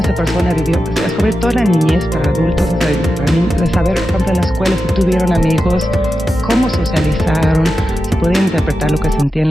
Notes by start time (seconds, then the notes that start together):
Already playing: C5 D5
0.04 A#1 A#2 A#3 A#4 D5 F5 D6, kick, closed hi-hat
0.16 closed hi-hat
0.27 F3 A4, snare, closed hi-hat
0.40 A#1, kick, closed hi-hat
0.50 D4 G4, closed hi-hat
0.58 closed hi-hat
0.66 closed hi-hat
0.73 A#1 D4 A4, kick, closed hi-hat
0.86 closed hi-hat
0.97 A#4, snare, closed hi-hat
1.09 closed hi-hat
1.20 A#1 F3, kick, closed hi-hat
1.32 closed hi-hat
1.43 A#3 G4, closed hi-hat
1.50 closed hi-hat
1.58 closed hi-hat
1.65 A#3 A4, closed hi-hat
1.73 closed hi-hat
1.81 closed hi-hat
1.89 A#1 A#2 A#4 C6, kick, closed hi-hat
2.01 closed hi-hat
2.12 A1 F3 C5, closed hi-hat
2.24 A#1, kick, closed hi-hat
2.34 D4 A#4, closed hi-hat
2.47 D2
2.58 A#1 D4 A4, kick, open hi-hat
2.70 closed hi-hat
2.81 snare, closed hi-hat
2.93 closed hi-hat
3.03 A#1 F3 A#4, kick, closed hi-hat
3.16 closed hi-hat
3.27 A#1 A#3, kick, snare, closed hi-hat
3.50 A#1 A#3, kick, closed hi-hat
3.58 closed hi-hat
3.66 closed hi-hat
3.73 A1 A2 A4 C5 E5 G5, kick, closed hi-hat
3.86 closed hi-hat
3.97 G3 A#4, snare, closed hi-hat
4.09 A1, kick, closed hi-hat
4.20 C4 A4, closed hi-hat
4.27 closed hi-hat
4.32 E2, closed hi-hat
4.43 A1 C4 A#4, kick, closed hi-hat
4.55 closed hi-hat
4.66 C5, snare, closed hi-hat
4.78 closed hi-hat
4.89 A1 G3, kick, closed hi-hat
5.01 closed hi-hat
5.12 A3 A4, closed hi-hat
5.20 closed hi-hat
5.27 closed hi-hat
5.35 A3 A#4, closed hi-hat
5.43 closed hi-hat
5.50 closed hi-hat
5.58 A1 A2 C5, kick, closed hi-hat
5.70 closed hi-hat
5.81 G3 D5, closed hi-hat
5.93 A1, kick, closed hi-hat
6.04 C4 C5, closed hi-hat
6.12 closed hi-hat
6.20 closed hi-hat
6.27 A1 C4 A#4, kick, open hi-hat
6.40 closed hi-hat
6.50 G1 C5, snare, closed hi-hat
6.63 closed hi-hat
6.73 A1 G3, kick, closed hi-hat
6.86 closed hi-hat
6.96 A1 A3 A#4, kick, snare, closed hi-hat
7.04 closed hi-hat
7.12 closed hi-hat
7.20 A1 A3 A4, kick, closed hi-hat
7.27 closed hi-hat
7.35 closed hi-hat
7.43 G1 G2 G4 A#4 G5 A5 D6, kick, closed hi-hat
7.55 closed hi-hat
7.66 G3 A4, snare, closed hi-hat
7.78 G1, kick, closed hi-hat
7.89 A#3 G4, closed hi-hat
7.97 closed hi-hat
8.04 closed hi-hat
8.12 G1 A#3 A4, kick, closed hi-hat
8.24 closed hi-hat
8.35 A#4, snare, closed hi-hat
8.47 closed hi-hat
8.58 G1 G3, kick, closed hi-hat
8.70 closed hi-hat
8.81 A3 G4, closed hi-hat
8.89 closed hi-hat
8.97 closed hi-hat
9.04 A3 A4, closed hi-hat
9.12 closed hi-hat
9.20 closed hi-hat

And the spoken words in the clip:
esa persona vivió, sobre todo la niñez para adultos, o sea, para niños, de saber, por ejemplo, en la escuela si tuvieron amigos cómo socializaron, se podía interpretar lo que sentían